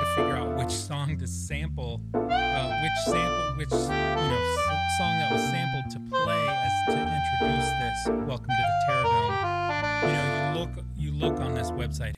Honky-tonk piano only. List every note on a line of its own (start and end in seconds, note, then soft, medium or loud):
0.17 0.68 B3 medium
0.17 0.68 D4 medium
0.17 0.68 E4 medium
0.17 0.68 F4 medium
0.17 0.69 A4 medium
2.14 2.65 B3 medium
2.14 2.65 D4 medium
2.14 2.65 E4 medium
2.14 2.65 F4 medium
2.14 2.66 A4 medium
3.06 3.30 B3 medium
3.06 3.30 D4 medium
3.06 3.30 E4 medium
3.06 3.30 F4 medium
3.06 3.30 A4 medium
3.71 4.23 B3 medium
3.71 4.23 D4 medium
3.71 4.23 E4 medium
3.71 4.23 F4 medium
3.71 4.24 A4 medium
5.30 5.43 A#3 medium
5.30 5.43 D4 medium
5.30 5.43 E4 medium
5.30 5.44 G4 medium
5.30 5.44 A4 medium
6.87 7.01 A#3 medium
6.87 7.01 D4 medium
6.87 7.01 E4 medium
6.87 7.01 G4 medium
6.87 7.01 A4 medium
7.40 7.64 A#3 medium
7.40 7.64 D4 medium
7.40 7.64 E4 medium
7.40 7.65 G4 medium
7.40 7.64 A4 medium
8.05 8.19 A#3 medium
8.05 8.19 D4 medium
8.05 8.19 E4 medium
8.05 8.19 G4 medium
8.05 8.20 A4 medium
10.02 10.54 B3 medium
10.02 10.54 D4 medium
10.02 10.54 E4 medium
10.02 10.55 F4 medium
10.02 10.55 A4 medium
11.22 11.73 B3 medium
11.22 11.74 D4 medium
11.22 11.74 E4 medium
11.22 11.74 F4 medium
11.22 11.74 A4 medium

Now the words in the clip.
to figure out which song to sample, uh, which sample, which you know, s- song that was sampled to play as to introduce this. Welcome to the Terrordome You know, you look you look on this website